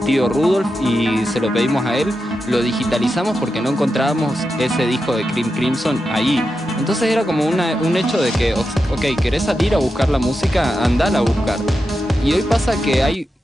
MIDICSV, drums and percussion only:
0, 0, Header, 1, 2, 480
1, 0, Start_track
1, 0, Tempo, 416667
1, 18, Time_signature, 4, 2, 24, 8
1, 15165, End_track
2, 0, Start_track
2, 0, Title_t, "Drums"
2, 19, Note_on_c, 9, 82, 61
2, 134, Note_off_c, 9, 82, 0
2, 139, Note_on_c, 9, 82, 42
2, 254, Note_off_c, 9, 82, 0
2, 380, Note_on_c, 9, 82, 68
2, 495, Note_off_c, 9, 82, 0
2, 496, Note_on_c, 9, 82, 69
2, 611, Note_off_c, 9, 82, 0
2, 622, Note_on_c, 9, 82, 42
2, 737, Note_off_c, 9, 82, 0
2, 861, Note_on_c, 9, 82, 78
2, 976, Note_off_c, 9, 82, 0
2, 982, Note_on_c, 9, 82, 68
2, 1098, Note_off_c, 9, 82, 0
2, 1103, Note_on_c, 9, 82, 41
2, 1218, Note_off_c, 9, 82, 0
2, 1339, Note_on_c, 9, 82, 78
2, 1455, Note_off_c, 9, 82, 0
2, 1461, Note_on_c, 9, 82, 71
2, 1576, Note_off_c, 9, 82, 0
2, 1576, Note_on_c, 9, 82, 36
2, 1691, Note_off_c, 9, 82, 0
2, 1824, Note_on_c, 9, 82, 74
2, 1933, Note_off_c, 9, 82, 0
2, 1933, Note_on_c, 9, 82, 67
2, 2048, Note_off_c, 9, 82, 0
2, 2060, Note_on_c, 9, 82, 40
2, 2175, Note_off_c, 9, 82, 0
2, 2291, Note_on_c, 9, 82, 67
2, 2406, Note_off_c, 9, 82, 0
2, 2419, Note_on_c, 9, 82, 63
2, 2530, Note_off_c, 9, 82, 0
2, 2530, Note_on_c, 9, 82, 37
2, 2645, Note_off_c, 9, 82, 0
2, 2773, Note_on_c, 9, 82, 77
2, 2889, Note_off_c, 9, 82, 0
2, 2900, Note_on_c, 9, 82, 59
2, 3010, Note_off_c, 9, 82, 0
2, 3010, Note_on_c, 9, 82, 36
2, 3125, Note_off_c, 9, 82, 0
2, 3252, Note_on_c, 9, 82, 77
2, 3368, Note_off_c, 9, 82, 0
2, 3375, Note_on_c, 9, 82, 61
2, 3490, Note_off_c, 9, 82, 0
2, 3502, Note_on_c, 9, 82, 33
2, 3617, Note_off_c, 9, 82, 0
2, 3741, Note_on_c, 9, 82, 76
2, 3851, Note_off_c, 9, 82, 0
2, 3851, Note_on_c, 9, 82, 64
2, 3967, Note_off_c, 9, 82, 0
2, 3979, Note_on_c, 9, 82, 36
2, 4095, Note_off_c, 9, 82, 0
2, 4213, Note_on_c, 9, 82, 73
2, 4328, Note_off_c, 9, 82, 0
2, 4340, Note_on_c, 9, 82, 59
2, 4455, Note_off_c, 9, 82, 0
2, 4458, Note_on_c, 9, 82, 36
2, 4574, Note_off_c, 9, 82, 0
2, 4696, Note_on_c, 9, 82, 72
2, 4811, Note_off_c, 9, 82, 0
2, 4813, Note_on_c, 9, 82, 60
2, 4928, Note_off_c, 9, 82, 0
2, 4937, Note_on_c, 9, 82, 41
2, 5052, Note_off_c, 9, 82, 0
2, 5188, Note_on_c, 9, 82, 79
2, 5302, Note_off_c, 9, 82, 0
2, 5302, Note_on_c, 9, 82, 66
2, 5403, Note_off_c, 9, 82, 0
2, 5403, Note_on_c, 9, 82, 40
2, 5518, Note_off_c, 9, 82, 0
2, 5660, Note_on_c, 9, 82, 81
2, 5775, Note_off_c, 9, 82, 0
2, 5776, Note_on_c, 9, 82, 58
2, 5891, Note_off_c, 9, 82, 0
2, 5898, Note_on_c, 9, 82, 36
2, 6013, Note_off_c, 9, 82, 0
2, 6136, Note_on_c, 9, 82, 72
2, 6251, Note_off_c, 9, 82, 0
2, 6256, Note_on_c, 9, 82, 63
2, 6371, Note_off_c, 9, 82, 0
2, 6373, Note_on_c, 9, 82, 41
2, 6489, Note_off_c, 9, 82, 0
2, 6611, Note_on_c, 9, 82, 73
2, 6726, Note_off_c, 9, 82, 0
2, 6734, Note_on_c, 9, 82, 56
2, 6849, Note_off_c, 9, 82, 0
2, 6860, Note_on_c, 9, 82, 35
2, 6975, Note_off_c, 9, 82, 0
2, 7094, Note_on_c, 9, 82, 73
2, 7209, Note_off_c, 9, 82, 0
2, 7225, Note_on_c, 9, 82, 62
2, 7331, Note_off_c, 9, 82, 0
2, 7331, Note_on_c, 9, 82, 37
2, 7447, Note_off_c, 9, 82, 0
2, 7576, Note_on_c, 9, 82, 78
2, 7691, Note_off_c, 9, 82, 0
2, 7703, Note_on_c, 9, 82, 59
2, 7810, Note_off_c, 9, 82, 0
2, 7810, Note_on_c, 9, 82, 41
2, 7925, Note_off_c, 9, 82, 0
2, 8057, Note_on_c, 9, 82, 79
2, 8173, Note_off_c, 9, 82, 0
2, 8177, Note_on_c, 9, 82, 70
2, 8292, Note_off_c, 9, 82, 0
2, 8297, Note_on_c, 9, 82, 40
2, 8412, Note_off_c, 9, 82, 0
2, 8534, Note_on_c, 9, 82, 78
2, 8650, Note_off_c, 9, 82, 0
2, 8654, Note_on_c, 9, 82, 61
2, 8769, Note_off_c, 9, 82, 0
2, 8778, Note_on_c, 9, 82, 34
2, 8893, Note_off_c, 9, 82, 0
2, 9025, Note_on_c, 9, 82, 73
2, 9131, Note_off_c, 9, 82, 0
2, 9131, Note_on_c, 9, 82, 58
2, 9246, Note_off_c, 9, 82, 0
2, 9252, Note_on_c, 9, 82, 35
2, 9367, Note_off_c, 9, 82, 0
2, 9502, Note_on_c, 9, 82, 78
2, 9618, Note_off_c, 9, 82, 0
2, 9618, Note_on_c, 9, 36, 109
2, 9618, Note_on_c, 9, 38, 49
2, 9618, Note_on_c, 9, 42, 81
2, 9733, Note_off_c, 9, 36, 0
2, 9733, Note_off_c, 9, 38, 0
2, 9733, Note_off_c, 9, 42, 0
2, 9858, Note_on_c, 9, 46, 98
2, 9973, Note_off_c, 9, 46, 0
2, 9978, Note_on_c, 9, 42, 53
2, 10093, Note_off_c, 9, 42, 0
2, 10098, Note_on_c, 9, 36, 120
2, 10098, Note_on_c, 9, 38, 49
2, 10098, Note_on_c, 9, 42, 82
2, 10213, Note_off_c, 9, 36, 0
2, 10213, Note_off_c, 9, 38, 0
2, 10213, Note_off_c, 9, 42, 0
2, 10218, Note_on_c, 9, 42, 39
2, 10333, Note_off_c, 9, 42, 0
2, 10338, Note_on_c, 9, 46, 90
2, 10453, Note_off_c, 9, 46, 0
2, 10458, Note_on_c, 9, 42, 53
2, 10573, Note_off_c, 9, 42, 0
2, 10578, Note_on_c, 9, 36, 116
2, 10578, Note_on_c, 9, 38, 49
2, 10578, Note_on_c, 9, 42, 77
2, 10693, Note_off_c, 9, 36, 0
2, 10693, Note_off_c, 9, 38, 0
2, 10693, Note_off_c, 9, 42, 0
2, 10698, Note_on_c, 9, 42, 38
2, 10813, Note_off_c, 9, 42, 0
2, 10818, Note_on_c, 9, 46, 103
2, 10933, Note_off_c, 9, 46, 0
2, 10938, Note_on_c, 9, 42, 55
2, 11053, Note_off_c, 9, 42, 0
2, 11058, Note_on_c, 9, 36, 111
2, 11058, Note_on_c, 9, 38, 53
2, 11058, Note_on_c, 9, 42, 83
2, 11173, Note_off_c, 9, 36, 0
2, 11173, Note_off_c, 9, 38, 0
2, 11173, Note_off_c, 9, 42, 0
2, 11298, Note_on_c, 9, 46, 89
2, 11413, Note_off_c, 9, 46, 0
2, 11418, Note_on_c, 9, 42, 55
2, 11533, Note_off_c, 9, 42, 0
2, 11538, Note_on_c, 9, 36, 113
2, 11538, Note_on_c, 9, 38, 52
2, 11538, Note_on_c, 9, 42, 80
2, 11653, Note_off_c, 9, 36, 0
2, 11653, Note_off_c, 9, 38, 0
2, 11653, Note_off_c, 9, 42, 0
2, 11658, Note_on_c, 9, 42, 36
2, 11773, Note_off_c, 9, 42, 0
2, 11778, Note_on_c, 9, 46, 108
2, 11893, Note_off_c, 9, 46, 0
2, 11898, Note_on_c, 9, 42, 53
2, 12013, Note_off_c, 9, 42, 0
2, 12018, Note_on_c, 9, 36, 120
2, 12018, Note_on_c, 9, 38, 55
2, 12018, Note_on_c, 9, 42, 78
2, 12133, Note_off_c, 9, 36, 0
2, 12134, Note_off_c, 9, 38, 0
2, 12134, Note_off_c, 9, 42, 0
2, 12139, Note_on_c, 9, 42, 38
2, 12254, Note_off_c, 9, 42, 0
2, 12258, Note_on_c, 9, 46, 93
2, 12374, Note_off_c, 9, 46, 0
2, 12378, Note_on_c, 9, 42, 53
2, 12494, Note_off_c, 9, 42, 0
2, 12498, Note_on_c, 9, 36, 117
2, 12498, Note_on_c, 9, 38, 53
2, 12498, Note_on_c, 9, 42, 80
2, 12613, Note_off_c, 9, 36, 0
2, 12614, Note_off_c, 9, 38, 0
2, 12614, Note_off_c, 9, 42, 0
2, 12619, Note_on_c, 9, 42, 36
2, 12734, Note_off_c, 9, 42, 0
2, 12739, Note_on_c, 9, 46, 113
2, 12854, Note_off_c, 9, 46, 0
2, 12859, Note_on_c, 9, 42, 51
2, 12974, Note_off_c, 9, 42, 0
2, 12978, Note_on_c, 9, 36, 121
2, 12979, Note_on_c, 9, 38, 61
2, 12979, Note_on_c, 9, 42, 80
2, 13093, Note_off_c, 9, 36, 0
2, 13094, Note_off_c, 9, 38, 0
2, 13094, Note_off_c, 9, 42, 0
2, 13218, Note_on_c, 9, 46, 93
2, 13333, Note_off_c, 9, 46, 0
2, 13338, Note_on_c, 9, 42, 57
2, 13454, Note_off_c, 9, 42, 0
2, 13458, Note_on_c, 9, 36, 118
2, 13458, Note_on_c, 9, 38, 60
2, 13458, Note_on_c, 9, 42, 74
2, 13573, Note_off_c, 9, 36, 0
2, 13573, Note_off_c, 9, 38, 0
2, 13573, Note_off_c, 9, 42, 0
2, 13698, Note_on_c, 9, 46, 104
2, 13813, Note_off_c, 9, 46, 0
2, 13818, Note_on_c, 9, 42, 51
2, 13933, Note_off_c, 9, 42, 0
2, 13938, Note_on_c, 9, 36, 125
2, 13938, Note_on_c, 9, 38, 61
2, 13938, Note_on_c, 9, 42, 80
2, 14053, Note_off_c, 9, 36, 0
2, 14053, Note_off_c, 9, 38, 0
2, 14053, Note_off_c, 9, 42, 0
2, 14058, Note_on_c, 9, 42, 36
2, 14174, Note_off_c, 9, 42, 0
2, 14178, Note_on_c, 9, 46, 100
2, 14293, Note_off_c, 9, 46, 0
2, 14298, Note_on_c, 9, 42, 52
2, 14413, Note_off_c, 9, 42, 0
2, 14418, Note_on_c, 9, 36, 120
2, 14418, Note_on_c, 9, 38, 63
2, 14418, Note_on_c, 9, 42, 77
2, 14533, Note_off_c, 9, 36, 0
2, 14534, Note_off_c, 9, 38, 0
2, 14534, Note_off_c, 9, 42, 0
2, 14538, Note_on_c, 9, 42, 34
2, 14653, Note_off_c, 9, 42, 0
2, 14658, Note_on_c, 9, 46, 113
2, 14773, Note_off_c, 9, 46, 0
2, 14778, Note_on_c, 9, 42, 52
2, 14893, Note_off_c, 9, 42, 0
2, 14898, Note_on_c, 9, 36, 122
2, 14898, Note_on_c, 9, 38, 69
2, 14898, Note_on_c, 9, 42, 80
2, 15013, Note_off_c, 9, 36, 0
2, 15013, Note_off_c, 9, 38, 0
2, 15013, Note_off_c, 9, 42, 0
2, 15165, End_track
0, 0, End_of_file